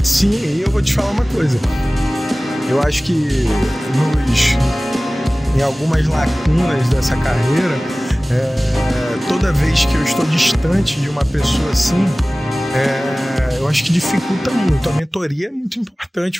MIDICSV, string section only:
0, 0, Header, 1, 2, 480
1, 0, Start_track
1, 0, Key_signature, -4, "minor"
1, 0, Tempo, 659341
1, 1193, Time_signature, 4, 2, 24, 8
1, 10916, End_track
2, 0, Start_track
2, 0, Title_t, "String section"
2, 0, Program_c, 0, 48
2, 1183, Note_on_c, 0, 41, 96
2, 1188, Note_on_c, 0, 56, 89
2, 1192, Note_on_c, 0, 60, 96
2, 1196, Note_on_c, 0, 63, 95
2, 1201, Note_on_c, 0, 67, 106
2, 2309, Note_off_c, 0, 41, 0
2, 2311, Note_off_c, 0, 56, 0
2, 2313, Note_off_c, 0, 60, 0
2, 2316, Note_off_c, 0, 63, 0
2, 2318, Note_off_c, 0, 67, 0
2, 2521, Note_on_c, 0, 41, 92
2, 2525, Note_on_c, 0, 56, 81
2, 2530, Note_on_c, 0, 60, 81
2, 2534, Note_on_c, 0, 63, 91
2, 2538, Note_on_c, 0, 67, 108
2, 2843, Note_off_c, 0, 41, 0
2, 2845, Note_off_c, 0, 56, 0
2, 2847, Note_off_c, 0, 60, 0
2, 2849, Note_off_c, 0, 63, 0
2, 2851, Note_off_c, 0, 67, 0
2, 2862, Note_on_c, 0, 41, 73
2, 2866, Note_on_c, 0, 56, 70
2, 2871, Note_on_c, 0, 60, 72
2, 2875, Note_on_c, 0, 63, 70
2, 2879, Note_on_c, 0, 67, 83
2, 3092, Note_off_c, 0, 41, 0
2, 3094, Note_off_c, 0, 56, 0
2, 3096, Note_off_c, 0, 60, 0
2, 3098, Note_off_c, 0, 63, 0
2, 3100, Note_off_c, 0, 67, 0
2, 3101, Note_on_c, 0, 46, 94
2, 3106, Note_on_c, 0, 56, 91
2, 3110, Note_on_c, 0, 60, 94
2, 3114, Note_on_c, 0, 61, 98
2, 3118, Note_on_c, 0, 65, 110
2, 4228, Note_off_c, 0, 46, 0
2, 4231, Note_off_c, 0, 56, 0
2, 4233, Note_off_c, 0, 60, 0
2, 4234, Note_off_c, 0, 61, 0
2, 4237, Note_off_c, 0, 65, 0
2, 4445, Note_on_c, 0, 46, 94
2, 4449, Note_on_c, 0, 56, 91
2, 4453, Note_on_c, 0, 60, 82
2, 4457, Note_on_c, 0, 61, 85
2, 4461, Note_on_c, 0, 65, 97
2, 4764, Note_off_c, 0, 46, 0
2, 4767, Note_off_c, 0, 56, 0
2, 4769, Note_off_c, 0, 60, 0
2, 4771, Note_off_c, 0, 61, 0
2, 4773, Note_off_c, 0, 65, 0
2, 4778, Note_on_c, 0, 46, 79
2, 4782, Note_on_c, 0, 56, 66
2, 4787, Note_on_c, 0, 60, 70
2, 4791, Note_on_c, 0, 61, 68
2, 4795, Note_on_c, 0, 65, 86
2, 5010, Note_off_c, 0, 46, 0
2, 5012, Note_off_c, 0, 56, 0
2, 5014, Note_off_c, 0, 60, 0
2, 5016, Note_off_c, 0, 61, 0
2, 5018, Note_off_c, 0, 65, 0
2, 5022, Note_on_c, 0, 41, 100
2, 5026, Note_on_c, 0, 56, 91
2, 5031, Note_on_c, 0, 60, 93
2, 5035, Note_on_c, 0, 63, 92
2, 5039, Note_on_c, 0, 67, 101
2, 6149, Note_off_c, 0, 41, 0
2, 6151, Note_off_c, 0, 56, 0
2, 6153, Note_off_c, 0, 60, 0
2, 6155, Note_off_c, 0, 63, 0
2, 6157, Note_off_c, 0, 67, 0
2, 6363, Note_on_c, 0, 41, 99
2, 6367, Note_on_c, 0, 56, 80
2, 6371, Note_on_c, 0, 60, 80
2, 6375, Note_on_c, 0, 63, 91
2, 6380, Note_on_c, 0, 67, 107
2, 6684, Note_off_c, 0, 41, 0
2, 6686, Note_off_c, 0, 56, 0
2, 6688, Note_off_c, 0, 60, 0
2, 6690, Note_off_c, 0, 63, 0
2, 6692, Note_off_c, 0, 67, 0
2, 6704, Note_on_c, 0, 41, 72
2, 6708, Note_on_c, 0, 56, 71
2, 6712, Note_on_c, 0, 60, 71
2, 6716, Note_on_c, 0, 63, 71
2, 6720, Note_on_c, 0, 67, 86
2, 6933, Note_off_c, 0, 41, 0
2, 6935, Note_off_c, 0, 56, 0
2, 6937, Note_off_c, 0, 60, 0
2, 6939, Note_off_c, 0, 63, 0
2, 6941, Note_off_c, 0, 67, 0
2, 6942, Note_on_c, 0, 46, 96
2, 6946, Note_on_c, 0, 56, 93
2, 6950, Note_on_c, 0, 60, 93
2, 6955, Note_on_c, 0, 61, 95
2, 6959, Note_on_c, 0, 65, 109
2, 8068, Note_off_c, 0, 46, 0
2, 8071, Note_off_c, 0, 56, 0
2, 8073, Note_off_c, 0, 60, 0
2, 8075, Note_off_c, 0, 61, 0
2, 8077, Note_off_c, 0, 65, 0
2, 8285, Note_on_c, 0, 46, 96
2, 8290, Note_on_c, 0, 56, 94
2, 8293, Note_on_c, 0, 60, 81
2, 8298, Note_on_c, 0, 61, 87
2, 8302, Note_on_c, 0, 65, 100
2, 8605, Note_off_c, 0, 46, 0
2, 8607, Note_off_c, 0, 56, 0
2, 8609, Note_off_c, 0, 60, 0
2, 8611, Note_off_c, 0, 61, 0
2, 8613, Note_off_c, 0, 65, 0
2, 8616, Note_on_c, 0, 46, 86
2, 8621, Note_on_c, 0, 56, 71
2, 8624, Note_on_c, 0, 60, 78
2, 8629, Note_on_c, 0, 61, 70
2, 8633, Note_on_c, 0, 65, 85
2, 8849, Note_off_c, 0, 46, 0
2, 8851, Note_off_c, 0, 56, 0
2, 8853, Note_off_c, 0, 60, 0
2, 8855, Note_off_c, 0, 61, 0
2, 8857, Note_off_c, 0, 65, 0
2, 8862, Note_on_c, 0, 41, 99
2, 8867, Note_on_c, 0, 56, 88
2, 8871, Note_on_c, 0, 60, 100
2, 8875, Note_on_c, 0, 63, 93
2, 8879, Note_on_c, 0, 67, 106
2, 9988, Note_off_c, 0, 41, 0
2, 9991, Note_off_c, 0, 56, 0
2, 9993, Note_off_c, 0, 60, 0
2, 9995, Note_off_c, 0, 63, 0
2, 9997, Note_off_c, 0, 67, 0
2, 10201, Note_on_c, 0, 41, 92
2, 10206, Note_on_c, 0, 56, 78
2, 10210, Note_on_c, 0, 60, 81
2, 10214, Note_on_c, 0, 63, 93
2, 10218, Note_on_c, 0, 67, 104
2, 10523, Note_off_c, 0, 41, 0
2, 10525, Note_off_c, 0, 56, 0
2, 10527, Note_off_c, 0, 60, 0
2, 10529, Note_off_c, 0, 63, 0
2, 10531, Note_off_c, 0, 67, 0
2, 10543, Note_on_c, 0, 41, 71
2, 10548, Note_on_c, 0, 56, 69
2, 10552, Note_on_c, 0, 60, 71
2, 10556, Note_on_c, 0, 63, 69
2, 10561, Note_on_c, 0, 67, 86
2, 10772, Note_off_c, 0, 41, 0
2, 10775, Note_off_c, 0, 56, 0
2, 10777, Note_off_c, 0, 60, 0
2, 10779, Note_off_c, 0, 63, 0
2, 10781, Note_off_c, 0, 67, 0
2, 10781, Note_on_c, 0, 46, 97
2, 10785, Note_on_c, 0, 56, 91
2, 10789, Note_on_c, 0, 60, 90
2, 10793, Note_on_c, 0, 61, 94
2, 10797, Note_on_c, 0, 65, 114
2, 10916, Note_off_c, 0, 46, 0
2, 10916, Note_off_c, 0, 56, 0
2, 10916, Note_off_c, 0, 60, 0
2, 10916, Note_off_c, 0, 61, 0
2, 10916, Note_off_c, 0, 65, 0
2, 10916, End_track
0, 0, End_of_file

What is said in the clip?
Sim, e eu vou te falar uma coisa. Eu acho que nos em algumas lacunas dessa carreira, é, toda vez que eu estou distante de uma pessoa assim, é, eu acho que dificulta muito. A mentoria é muito importante.